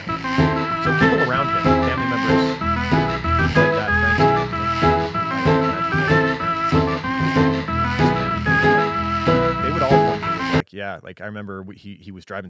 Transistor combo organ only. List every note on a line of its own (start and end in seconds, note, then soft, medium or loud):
0.09 0.15 E4 medium
0.24 0.53 C4 medium
0.56 0.70 E4 medium
0.71 0.87 E4 medium
0.87 1.03 G4 medium
1.01 1.16 A4 loud
1.18 1.25 A4 medium
1.33 1.64 E4 loud
1.65 1.82 E4 medium
1.82 1.96 D4 medium
1.97 2.41 C4 medium
2.61 2.75 E4 medium
2.76 3.06 B3 medium
3.08 3.15 E4 medium
3.24 3.40 E4 loud
3.39 3.46 G4 medium
3.55 3.70 G#4 loud
3.72 3.79 E4 medium
3.88 4.17 G#4 loud
4.20 4.36 E4 medium
4.36 4.43 D4 medium
4.52 4.96 E4 medium
5.14 5.31 E4 medium
5.31 5.60 C4 medium
5.61 5.75 E4 medium
5.76 5.92 E4 medium
5.92 6.07 G4 medium
6.08 6.22 A4 medium
6.23 6.31 A4 medium
6.40 6.70 E4 medium
6.71 6.78 E4 medium
6.87 6.95 D4 medium
7.04 7.48 C4 medium
7.68 7.84 E4 medium
7.84 8.13 B3 medium
8.15 8.29 E4 medium
8.31 8.38 E4 medium
8.46 8.79 G#4 medium
8.78 9.85 E4 medium
10.23 10.37 E4 medium
10.39 10.60 C4 medium